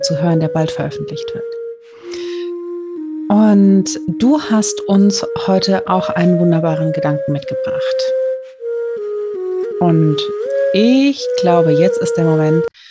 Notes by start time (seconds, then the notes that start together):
Already playing: C#5
0.28 B4
0.90 G#4
1.12 A#4
2.02 F4
2.97 D#4
4.42 G#4
4.96 A#4
5.87 D#5
6.67 C#5
7.43 C5
8.60 A#4
8.98 G#4
9.35 F#4
9.64 A#4
9.72 G#4
10.47 C#5
11.19 B4
11.90 A#4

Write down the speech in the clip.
zu hören, der bald veröffentlicht wird. Und du hast uns heute auch einen wunderbaren Gedanken mitgebracht. Und ich glaube, jetzt ist der Moment,